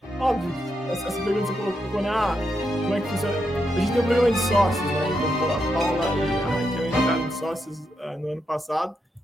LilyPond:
<<
  \new Staff \with { instrumentName = "Violin section" } { \time 4/4 \key c \minor \tempo 4 = 140 r8 g''8 f''8 ees''8 ees'''8 d'''8 c'''8 bes''8 | aes''8 g''8 aes''8 bes''8 aes''8 g''8 f''8 ees''8 | r8 aes''8 g''8 f''8 ees'''8 c'''8 a''8. b''16 | c'''8. bes''16 c'''8 ees'''8 b''8 g''8 b''4 |
c'''8 r2. r8 | }
  \new Staff \with { instrumentName = "Violin section" } { \time 4/4 \key c \minor << { ees''4 f''2 ees''4 | ees''2 ees''2 | f''4 des''4 c''4 d''4 | ees''4 c''4 d''4 d''8 r8 |
ees''8 r2. r8 | } \\ { g'8 f'8 g'4 g'4 bes'4 | c''2. bes'4 | aes'2 a'2 | g'4 g'4 b'4 g'8 r8 |
g'8 r2. r8 | } >> }
  \new Staff \with { instrumentName = "Cello section" } { \time 4/4 \key c \minor f'4 ees'4 g'2 | aes'4 f'4 ees'4 bes'4 | aes'4 bes'4 a'4 fis'4 | ees'2 g'4 b'8 r8 |
c,8 r2. r8 | }
  \new Staff \with { instrumentName = "Viola section" } { \time 4/4 \key c \minor << { ees'4 g'2. | aes'1~ | aes'2 fis'2 | ees'4 ees'4 d'4 d'8 r8 |
ees'8 r2. r8 | } \\ { c'4 d'4 ees'2~ | ees'4 ees'4 c'4 d'4 | des'8 c'8 bes4 a4 d'4 | c'4 g2 b8 r8 |
c'8 r2. r8 | } >> }
  \new Staff \with { instrumentName = "Double bass section" } { \clef bass \time 4/4 \key c \minor c,4 c4 c,4 c4 | c,4 bes,,4 aes,,4 g,,4 | f,,4 f,4 fis,,4 fis,4 | g,,4 c,4 g,,4 b,,4 |
c,8 r2. r8 | }
>>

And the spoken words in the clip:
Óbvio que essa pergunta que você colocou, né? Ah, como é que funciona? A gente tem um programa de sócios, né? Então, pô, a Paula e a Raquel entraram de sócios uh, no ano passado